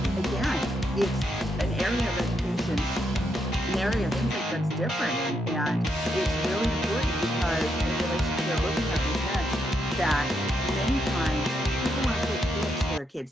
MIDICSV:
0, 0, Header, 1, 4, 480
1, 0, Start_track
1, 0, Tempo, 386598
1, 1509, Time_signature, 4, 2, 24, 8
1, 16112, End_track
2, 0, Start_track
2, 0, Title_t, "Distorted electric guitar"
2, 0, Program_c, 0, 30
2, 50, Note_on_c, 0, 48, 84
2, 55, Note_on_c, 0, 55, 77
2, 273, Note_off_c, 0, 48, 0
2, 276, Note_off_c, 0, 55, 0
2, 299, Note_on_c, 0, 55, 72
2, 305, Note_on_c, 0, 48, 66
2, 518, Note_off_c, 0, 55, 0
2, 521, Note_off_c, 0, 48, 0
2, 537, Note_on_c, 0, 48, 86
2, 557, Note_on_c, 0, 60, 107
2, 561, Note_on_c, 0, 55, 90
2, 768, Note_off_c, 0, 48, 0
2, 771, Note_off_c, 0, 55, 0
2, 777, Note_off_c, 0, 60, 0
2, 783, Note_on_c, 0, 48, 68
2, 786, Note_on_c, 0, 55, 79
2, 1001, Note_off_c, 0, 48, 0
2, 1003, Note_off_c, 0, 55, 0
2, 1031, Note_on_c, 0, 48, 74
2, 1038, Note_on_c, 0, 55, 87
2, 1246, Note_off_c, 0, 48, 0
2, 1249, Note_off_c, 0, 55, 0
2, 1282, Note_on_c, 0, 48, 68
2, 1284, Note_on_c, 0, 55, 73
2, 1492, Note_off_c, 0, 48, 0
2, 1492, Note_off_c, 0, 55, 0
2, 1514, Note_on_c, 0, 44, 87
2, 1519, Note_on_c, 0, 51, 101
2, 1531, Note_on_c, 0, 56, 93
2, 1726, Note_off_c, 0, 44, 0
2, 1727, Note_off_c, 0, 51, 0
2, 1740, Note_on_c, 0, 44, 69
2, 1742, Note_on_c, 0, 51, 78
2, 1747, Note_off_c, 0, 56, 0
2, 1962, Note_off_c, 0, 44, 0
2, 1963, Note_off_c, 0, 51, 0
2, 1981, Note_on_c, 0, 51, 81
2, 1985, Note_on_c, 0, 44, 75
2, 2203, Note_off_c, 0, 51, 0
2, 2205, Note_off_c, 0, 44, 0
2, 2221, Note_on_c, 0, 46, 92
2, 2228, Note_on_c, 0, 53, 100
2, 2234, Note_on_c, 0, 58, 94
2, 2453, Note_off_c, 0, 46, 0
2, 2456, Note_off_c, 0, 53, 0
2, 2459, Note_off_c, 0, 58, 0
2, 2471, Note_on_c, 0, 46, 84
2, 2485, Note_on_c, 0, 53, 102
2, 2487, Note_on_c, 0, 58, 97
2, 2698, Note_off_c, 0, 46, 0
2, 2705, Note_off_c, 0, 53, 0
2, 2706, Note_off_c, 0, 58, 0
2, 2723, Note_on_c, 0, 53, 71
2, 2724, Note_on_c, 0, 46, 69
2, 2935, Note_off_c, 0, 53, 0
2, 2936, Note_off_c, 0, 46, 0
2, 2963, Note_on_c, 0, 46, 71
2, 2969, Note_on_c, 0, 53, 99
2, 3176, Note_off_c, 0, 46, 0
2, 3179, Note_off_c, 0, 53, 0
2, 3201, Note_on_c, 0, 46, 74
2, 3206, Note_on_c, 0, 53, 81
2, 3415, Note_off_c, 0, 46, 0
2, 3418, Note_off_c, 0, 53, 0
2, 3445, Note_on_c, 0, 48, 97
2, 3450, Note_on_c, 0, 55, 98
2, 3455, Note_on_c, 0, 60, 84
2, 3668, Note_off_c, 0, 48, 0
2, 3670, Note_off_c, 0, 55, 0
2, 3673, Note_off_c, 0, 60, 0
2, 3694, Note_on_c, 0, 48, 70
2, 3696, Note_on_c, 0, 55, 81
2, 3899, Note_off_c, 0, 48, 0
2, 3900, Note_off_c, 0, 55, 0
2, 3914, Note_on_c, 0, 48, 79
2, 3915, Note_on_c, 0, 55, 85
2, 4131, Note_off_c, 0, 48, 0
2, 4134, Note_off_c, 0, 55, 0
2, 4145, Note_on_c, 0, 48, 75
2, 4149, Note_on_c, 0, 55, 71
2, 4356, Note_off_c, 0, 48, 0
2, 4367, Note_off_c, 0, 55, 0
2, 4371, Note_on_c, 0, 48, 92
2, 4382, Note_on_c, 0, 55, 91
2, 4386, Note_on_c, 0, 60, 104
2, 4613, Note_off_c, 0, 48, 0
2, 4618, Note_off_c, 0, 55, 0
2, 4620, Note_off_c, 0, 60, 0
2, 4625, Note_on_c, 0, 48, 64
2, 4635, Note_on_c, 0, 55, 73
2, 4845, Note_off_c, 0, 48, 0
2, 4849, Note_off_c, 0, 55, 0
2, 4860, Note_on_c, 0, 48, 82
2, 4864, Note_on_c, 0, 55, 80
2, 5089, Note_off_c, 0, 48, 0
2, 5090, Note_off_c, 0, 55, 0
2, 5108, Note_on_c, 0, 48, 77
2, 5118, Note_on_c, 0, 55, 75
2, 5333, Note_off_c, 0, 48, 0
2, 5338, Note_off_c, 0, 55, 0
2, 5339, Note_on_c, 0, 44, 88
2, 5351, Note_on_c, 0, 51, 101
2, 5361, Note_on_c, 0, 56, 99
2, 5579, Note_off_c, 0, 44, 0
2, 5585, Note_off_c, 0, 51, 0
2, 5590, Note_off_c, 0, 56, 0
2, 5594, Note_on_c, 0, 44, 70
2, 5597, Note_on_c, 0, 51, 86
2, 5817, Note_off_c, 0, 44, 0
2, 5819, Note_off_c, 0, 51, 0
2, 5841, Note_on_c, 0, 44, 77
2, 5842, Note_on_c, 0, 51, 83
2, 6061, Note_off_c, 0, 44, 0
2, 6061, Note_off_c, 0, 51, 0
2, 6077, Note_on_c, 0, 53, 92
2, 6079, Note_on_c, 0, 46, 83
2, 6094, Note_on_c, 0, 58, 82
2, 6302, Note_off_c, 0, 46, 0
2, 6309, Note_off_c, 0, 53, 0
2, 6317, Note_off_c, 0, 58, 0
2, 6317, Note_on_c, 0, 46, 84
2, 6329, Note_on_c, 0, 53, 96
2, 6336, Note_on_c, 0, 58, 93
2, 6527, Note_off_c, 0, 46, 0
2, 6531, Note_off_c, 0, 53, 0
2, 6542, Note_on_c, 0, 46, 68
2, 6545, Note_on_c, 0, 53, 72
2, 6559, Note_off_c, 0, 58, 0
2, 6772, Note_off_c, 0, 46, 0
2, 6774, Note_off_c, 0, 53, 0
2, 6793, Note_on_c, 0, 46, 77
2, 6796, Note_on_c, 0, 53, 82
2, 7013, Note_off_c, 0, 46, 0
2, 7019, Note_off_c, 0, 53, 0
2, 7028, Note_on_c, 0, 46, 72
2, 7033, Note_on_c, 0, 53, 78
2, 7252, Note_off_c, 0, 46, 0
2, 7257, Note_on_c, 0, 51, 80
2, 7258, Note_off_c, 0, 53, 0
2, 7284, Note_on_c, 0, 58, 93
2, 7312, Note_on_c, 0, 63, 109
2, 8460, Note_off_c, 0, 51, 0
2, 8465, Note_off_c, 0, 63, 0
2, 8470, Note_on_c, 0, 63, 88
2, 8474, Note_off_c, 0, 58, 0
2, 8488, Note_on_c, 0, 58, 80
2, 8513, Note_on_c, 0, 51, 61
2, 8688, Note_off_c, 0, 51, 0
2, 8703, Note_on_c, 0, 51, 91
2, 8715, Note_off_c, 0, 58, 0
2, 8730, Note_on_c, 0, 58, 86
2, 8751, Note_off_c, 0, 63, 0
2, 8756, Note_on_c, 0, 63, 94
2, 9168, Note_off_c, 0, 51, 0
2, 9183, Note_on_c, 0, 51, 103
2, 9196, Note_off_c, 0, 58, 0
2, 9219, Note_on_c, 0, 58, 94
2, 9230, Note_off_c, 0, 63, 0
2, 9235, Note_on_c, 0, 63, 98
2, 10380, Note_off_c, 0, 51, 0
2, 10396, Note_off_c, 0, 63, 0
2, 10398, Note_off_c, 0, 58, 0
2, 10401, Note_on_c, 0, 63, 85
2, 10424, Note_on_c, 0, 58, 84
2, 10442, Note_on_c, 0, 51, 81
2, 10616, Note_off_c, 0, 51, 0
2, 10631, Note_on_c, 0, 51, 87
2, 10641, Note_off_c, 0, 58, 0
2, 10663, Note_on_c, 0, 58, 95
2, 10673, Note_off_c, 0, 63, 0
2, 10678, Note_on_c, 0, 63, 98
2, 11104, Note_off_c, 0, 51, 0
2, 11120, Note_off_c, 0, 58, 0
2, 11120, Note_on_c, 0, 48, 91
2, 11140, Note_on_c, 0, 55, 105
2, 11159, Note_off_c, 0, 63, 0
2, 11164, Note_on_c, 0, 60, 120
2, 12300, Note_off_c, 0, 60, 0
2, 12304, Note_off_c, 0, 48, 0
2, 12315, Note_on_c, 0, 60, 88
2, 12342, Note_off_c, 0, 55, 0
2, 12347, Note_on_c, 0, 55, 87
2, 12371, Note_on_c, 0, 48, 85
2, 12532, Note_off_c, 0, 48, 0
2, 12543, Note_off_c, 0, 60, 0
2, 12547, Note_on_c, 0, 48, 85
2, 12573, Note_off_c, 0, 55, 0
2, 12578, Note_on_c, 0, 55, 87
2, 12598, Note_on_c, 0, 60, 88
2, 13017, Note_off_c, 0, 48, 0
2, 13032, Note_on_c, 0, 48, 90
2, 13043, Note_off_c, 0, 60, 0
2, 13051, Note_off_c, 0, 55, 0
2, 13056, Note_on_c, 0, 55, 92
2, 13077, Note_on_c, 0, 60, 99
2, 14194, Note_off_c, 0, 60, 0
2, 14208, Note_on_c, 0, 60, 83
2, 14215, Note_off_c, 0, 48, 0
2, 14225, Note_off_c, 0, 55, 0
2, 14230, Note_on_c, 0, 55, 90
2, 14263, Note_on_c, 0, 48, 72
2, 14440, Note_off_c, 0, 48, 0
2, 14445, Note_off_c, 0, 60, 0
2, 14455, Note_on_c, 0, 48, 79
2, 14472, Note_off_c, 0, 55, 0
2, 14477, Note_on_c, 0, 55, 77
2, 14507, Note_on_c, 0, 60, 90
2, 14926, Note_off_c, 0, 48, 0
2, 14933, Note_on_c, 0, 51, 92
2, 14952, Note_off_c, 0, 60, 0
2, 14962, Note_off_c, 0, 55, 0
2, 14967, Note_on_c, 0, 58, 91
2, 14983, Note_on_c, 0, 63, 112
2, 16112, Note_off_c, 0, 51, 0
2, 16112, Note_off_c, 0, 58, 0
2, 16112, Note_off_c, 0, 63, 0
2, 16112, End_track
3, 0, Start_track
3, 0, Title_t, "Picked electric bass"
3, 0, Program_c, 1, 34
3, 67, Note_on_c, 1, 41, 82
3, 237, Note_off_c, 1, 41, 0
3, 318, Note_on_c, 1, 36, 95
3, 485, Note_off_c, 1, 36, 0
3, 551, Note_on_c, 1, 36, 96
3, 720, Note_off_c, 1, 36, 0
3, 805, Note_on_c, 1, 36, 82
3, 969, Note_off_c, 1, 36, 0
3, 1025, Note_on_c, 1, 36, 91
3, 1197, Note_off_c, 1, 36, 0
3, 1301, Note_on_c, 1, 36, 80
3, 1515, Note_on_c, 1, 32, 89
3, 1534, Note_off_c, 1, 36, 0
3, 1684, Note_off_c, 1, 32, 0
3, 1771, Note_on_c, 1, 32, 85
3, 1935, Note_off_c, 1, 32, 0
3, 1998, Note_on_c, 1, 32, 86
3, 2167, Note_off_c, 1, 32, 0
3, 2243, Note_on_c, 1, 34, 93
3, 2410, Note_off_c, 1, 34, 0
3, 2478, Note_on_c, 1, 34, 90
3, 2648, Note_off_c, 1, 34, 0
3, 2741, Note_on_c, 1, 34, 89
3, 2902, Note_off_c, 1, 34, 0
3, 2962, Note_on_c, 1, 46, 83
3, 3131, Note_off_c, 1, 46, 0
3, 3222, Note_on_c, 1, 38, 90
3, 3384, Note_off_c, 1, 38, 0
3, 3450, Note_on_c, 1, 36, 90
3, 3617, Note_off_c, 1, 36, 0
3, 3697, Note_on_c, 1, 36, 92
3, 3862, Note_off_c, 1, 36, 0
3, 3926, Note_on_c, 1, 41, 84
3, 4095, Note_off_c, 1, 41, 0
3, 4177, Note_on_c, 1, 36, 89
3, 4343, Note_off_c, 1, 36, 0
3, 4403, Note_on_c, 1, 36, 94
3, 4574, Note_off_c, 1, 36, 0
3, 4646, Note_on_c, 1, 36, 92
3, 4816, Note_off_c, 1, 36, 0
3, 4882, Note_on_c, 1, 36, 93
3, 5054, Note_off_c, 1, 36, 0
3, 5132, Note_on_c, 1, 36, 96
3, 5301, Note_off_c, 1, 36, 0
3, 7291, Note_on_c, 1, 39, 91
3, 7636, Note_off_c, 1, 39, 0
3, 7771, Note_on_c, 1, 39, 89
3, 8117, Note_off_c, 1, 39, 0
3, 8255, Note_on_c, 1, 39, 103
3, 8426, Note_off_c, 1, 39, 0
3, 8479, Note_on_c, 1, 39, 100
3, 8656, Note_off_c, 1, 39, 0
3, 8730, Note_on_c, 1, 39, 95
3, 8903, Note_off_c, 1, 39, 0
3, 8978, Note_on_c, 1, 46, 100
3, 9148, Note_off_c, 1, 46, 0
3, 9205, Note_on_c, 1, 39, 92
3, 9379, Note_off_c, 1, 39, 0
3, 9447, Note_on_c, 1, 39, 95
3, 9621, Note_off_c, 1, 39, 0
3, 9692, Note_on_c, 1, 39, 99
3, 9864, Note_off_c, 1, 39, 0
3, 9933, Note_on_c, 1, 39, 100
3, 10104, Note_off_c, 1, 39, 0
3, 10173, Note_on_c, 1, 39, 113
3, 10344, Note_off_c, 1, 39, 0
3, 10413, Note_on_c, 1, 51, 101
3, 10584, Note_off_c, 1, 51, 0
3, 10649, Note_on_c, 1, 39, 110
3, 10821, Note_off_c, 1, 39, 0
3, 10900, Note_on_c, 1, 34, 90
3, 11067, Note_off_c, 1, 34, 0
3, 11130, Note_on_c, 1, 36, 99
3, 11473, Note_off_c, 1, 36, 0
3, 11606, Note_on_c, 1, 36, 94
3, 11950, Note_off_c, 1, 36, 0
3, 12077, Note_on_c, 1, 36, 105
3, 12251, Note_off_c, 1, 36, 0
3, 12345, Note_on_c, 1, 36, 99
3, 12509, Note_off_c, 1, 36, 0
3, 12560, Note_on_c, 1, 36, 103
3, 12732, Note_off_c, 1, 36, 0
3, 12801, Note_on_c, 1, 43, 98
3, 12972, Note_off_c, 1, 43, 0
3, 13028, Note_on_c, 1, 36, 88
3, 13204, Note_off_c, 1, 36, 0
3, 13268, Note_on_c, 1, 36, 93
3, 13443, Note_off_c, 1, 36, 0
3, 13510, Note_on_c, 1, 36, 83
3, 13684, Note_off_c, 1, 36, 0
3, 13749, Note_on_c, 1, 36, 93
3, 13923, Note_off_c, 1, 36, 0
3, 13986, Note_on_c, 1, 36, 106
3, 14161, Note_off_c, 1, 36, 0
3, 14226, Note_on_c, 1, 48, 98
3, 14400, Note_off_c, 1, 48, 0
3, 14473, Note_on_c, 1, 36, 98
3, 14644, Note_off_c, 1, 36, 0
3, 14710, Note_on_c, 1, 38, 93
3, 14881, Note_off_c, 1, 38, 0
3, 14958, Note_on_c, 1, 39, 90
3, 15298, Note_off_c, 1, 39, 0
3, 15436, Note_on_c, 1, 39, 86
3, 15776, Note_off_c, 1, 39, 0
3, 15900, Note_on_c, 1, 39, 104
3, 16072, Note_off_c, 1, 39, 0
3, 16112, End_track
4, 0, Start_track
4, 0, Title_t, "Drums"
4, 62, Note_on_c, 9, 36, 99
4, 67, Note_on_c, 9, 46, 57
4, 186, Note_off_c, 9, 36, 0
4, 191, Note_off_c, 9, 46, 0
4, 302, Note_on_c, 9, 38, 123
4, 427, Note_off_c, 9, 38, 0
4, 540, Note_on_c, 9, 46, 50
4, 545, Note_on_c, 9, 36, 93
4, 664, Note_off_c, 9, 46, 0
4, 669, Note_off_c, 9, 36, 0
4, 782, Note_on_c, 9, 38, 109
4, 906, Note_off_c, 9, 38, 0
4, 1023, Note_on_c, 9, 46, 62
4, 1027, Note_on_c, 9, 36, 107
4, 1147, Note_off_c, 9, 46, 0
4, 1151, Note_off_c, 9, 36, 0
4, 1260, Note_on_c, 9, 38, 92
4, 1385, Note_off_c, 9, 38, 0
4, 1505, Note_on_c, 9, 46, 70
4, 1511, Note_on_c, 9, 36, 121
4, 1630, Note_off_c, 9, 46, 0
4, 1635, Note_off_c, 9, 36, 0
4, 1751, Note_on_c, 9, 38, 105
4, 1875, Note_off_c, 9, 38, 0
4, 1995, Note_on_c, 9, 36, 105
4, 1999, Note_on_c, 9, 46, 52
4, 2120, Note_off_c, 9, 36, 0
4, 2123, Note_off_c, 9, 46, 0
4, 2238, Note_on_c, 9, 38, 114
4, 2362, Note_off_c, 9, 38, 0
4, 2478, Note_on_c, 9, 46, 52
4, 2481, Note_on_c, 9, 36, 95
4, 2602, Note_off_c, 9, 46, 0
4, 2605, Note_off_c, 9, 36, 0
4, 2727, Note_on_c, 9, 38, 107
4, 2851, Note_off_c, 9, 38, 0
4, 2965, Note_on_c, 9, 36, 117
4, 2973, Note_on_c, 9, 46, 61
4, 3089, Note_off_c, 9, 36, 0
4, 3097, Note_off_c, 9, 46, 0
4, 3217, Note_on_c, 9, 38, 106
4, 3341, Note_off_c, 9, 38, 0
4, 3447, Note_on_c, 9, 36, 123
4, 3449, Note_on_c, 9, 49, 99
4, 3571, Note_off_c, 9, 36, 0
4, 3574, Note_off_c, 9, 49, 0
4, 3681, Note_on_c, 9, 38, 105
4, 3805, Note_off_c, 9, 38, 0
4, 3922, Note_on_c, 9, 36, 106
4, 3926, Note_on_c, 9, 46, 56
4, 4046, Note_off_c, 9, 36, 0
4, 4050, Note_off_c, 9, 46, 0
4, 4160, Note_on_c, 9, 38, 104
4, 4284, Note_off_c, 9, 38, 0
4, 4395, Note_on_c, 9, 46, 49
4, 4399, Note_on_c, 9, 36, 100
4, 4519, Note_off_c, 9, 46, 0
4, 4523, Note_off_c, 9, 36, 0
4, 4642, Note_on_c, 9, 38, 103
4, 4766, Note_off_c, 9, 38, 0
4, 4871, Note_on_c, 9, 46, 64
4, 4878, Note_on_c, 9, 36, 118
4, 4995, Note_off_c, 9, 46, 0
4, 5003, Note_off_c, 9, 36, 0
4, 5116, Note_on_c, 9, 38, 106
4, 5240, Note_off_c, 9, 38, 0
4, 7288, Note_on_c, 9, 36, 127
4, 7288, Note_on_c, 9, 49, 73
4, 7288, Note_on_c, 9, 57, 127
4, 7412, Note_off_c, 9, 36, 0
4, 7413, Note_off_c, 9, 49, 0
4, 7413, Note_off_c, 9, 57, 0
4, 7528, Note_on_c, 9, 38, 124
4, 7652, Note_off_c, 9, 38, 0
4, 7771, Note_on_c, 9, 36, 120
4, 7774, Note_on_c, 9, 49, 71
4, 7895, Note_off_c, 9, 36, 0
4, 7898, Note_off_c, 9, 49, 0
4, 8002, Note_on_c, 9, 38, 125
4, 8127, Note_off_c, 9, 38, 0
4, 8239, Note_on_c, 9, 49, 61
4, 8250, Note_on_c, 9, 36, 103
4, 8363, Note_off_c, 9, 49, 0
4, 8375, Note_off_c, 9, 36, 0
4, 8490, Note_on_c, 9, 38, 119
4, 8615, Note_off_c, 9, 38, 0
4, 8727, Note_on_c, 9, 49, 81
4, 8731, Note_on_c, 9, 36, 114
4, 8852, Note_off_c, 9, 49, 0
4, 8855, Note_off_c, 9, 36, 0
4, 8972, Note_on_c, 9, 38, 106
4, 9096, Note_off_c, 9, 38, 0
4, 9210, Note_on_c, 9, 36, 127
4, 9210, Note_on_c, 9, 49, 84
4, 9334, Note_off_c, 9, 36, 0
4, 9334, Note_off_c, 9, 49, 0
4, 9451, Note_on_c, 9, 38, 119
4, 9576, Note_off_c, 9, 38, 0
4, 9687, Note_on_c, 9, 49, 75
4, 9689, Note_on_c, 9, 36, 111
4, 9811, Note_off_c, 9, 49, 0
4, 9813, Note_off_c, 9, 36, 0
4, 9932, Note_on_c, 9, 38, 122
4, 10056, Note_off_c, 9, 38, 0
4, 10168, Note_on_c, 9, 49, 62
4, 10172, Note_on_c, 9, 36, 113
4, 10292, Note_off_c, 9, 49, 0
4, 10296, Note_off_c, 9, 36, 0
4, 10411, Note_on_c, 9, 38, 118
4, 10535, Note_off_c, 9, 38, 0
4, 10644, Note_on_c, 9, 49, 72
4, 10649, Note_on_c, 9, 36, 125
4, 10768, Note_off_c, 9, 49, 0
4, 10773, Note_off_c, 9, 36, 0
4, 10890, Note_on_c, 9, 38, 110
4, 11014, Note_off_c, 9, 38, 0
4, 11123, Note_on_c, 9, 49, 78
4, 11128, Note_on_c, 9, 36, 127
4, 11247, Note_off_c, 9, 49, 0
4, 11252, Note_off_c, 9, 36, 0
4, 11359, Note_on_c, 9, 38, 124
4, 11483, Note_off_c, 9, 38, 0
4, 11599, Note_on_c, 9, 49, 66
4, 11603, Note_on_c, 9, 36, 111
4, 11723, Note_off_c, 9, 49, 0
4, 11728, Note_off_c, 9, 36, 0
4, 11836, Note_on_c, 9, 38, 117
4, 11960, Note_off_c, 9, 38, 0
4, 12069, Note_on_c, 9, 49, 62
4, 12081, Note_on_c, 9, 36, 97
4, 12193, Note_off_c, 9, 49, 0
4, 12205, Note_off_c, 9, 36, 0
4, 12311, Note_on_c, 9, 38, 122
4, 12435, Note_off_c, 9, 38, 0
4, 12550, Note_on_c, 9, 49, 67
4, 12556, Note_on_c, 9, 36, 127
4, 12674, Note_off_c, 9, 49, 0
4, 12680, Note_off_c, 9, 36, 0
4, 12790, Note_on_c, 9, 38, 116
4, 12914, Note_off_c, 9, 38, 0
4, 13016, Note_on_c, 9, 49, 82
4, 13028, Note_on_c, 9, 36, 127
4, 13140, Note_off_c, 9, 49, 0
4, 13153, Note_off_c, 9, 36, 0
4, 13268, Note_on_c, 9, 38, 116
4, 13392, Note_off_c, 9, 38, 0
4, 13508, Note_on_c, 9, 49, 72
4, 13512, Note_on_c, 9, 36, 125
4, 13632, Note_off_c, 9, 49, 0
4, 13636, Note_off_c, 9, 36, 0
4, 13742, Note_on_c, 9, 38, 123
4, 13866, Note_off_c, 9, 38, 0
4, 13969, Note_on_c, 9, 49, 64
4, 13985, Note_on_c, 9, 36, 109
4, 14093, Note_off_c, 9, 49, 0
4, 14109, Note_off_c, 9, 36, 0
4, 14230, Note_on_c, 9, 38, 117
4, 14354, Note_off_c, 9, 38, 0
4, 14470, Note_on_c, 9, 36, 120
4, 14471, Note_on_c, 9, 49, 68
4, 14594, Note_off_c, 9, 36, 0
4, 14595, Note_off_c, 9, 49, 0
4, 14722, Note_on_c, 9, 38, 118
4, 14846, Note_off_c, 9, 38, 0
4, 14944, Note_on_c, 9, 49, 71
4, 14949, Note_on_c, 9, 36, 127
4, 15068, Note_off_c, 9, 49, 0
4, 15074, Note_off_c, 9, 36, 0
4, 15188, Note_on_c, 9, 38, 121
4, 15312, Note_off_c, 9, 38, 0
4, 15430, Note_on_c, 9, 36, 119
4, 15431, Note_on_c, 9, 49, 66
4, 15554, Note_off_c, 9, 36, 0
4, 15556, Note_off_c, 9, 49, 0
4, 15679, Note_on_c, 9, 38, 121
4, 15803, Note_off_c, 9, 38, 0
4, 15903, Note_on_c, 9, 49, 57
4, 15904, Note_on_c, 9, 36, 112
4, 16027, Note_off_c, 9, 49, 0
4, 16029, Note_off_c, 9, 36, 0
4, 16112, End_track
0, 0, End_of_file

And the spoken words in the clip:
again it's an area of education an area of insight that's different. And and it's really important because in relation to looking at these meds that many times people want a quick fix for their kids.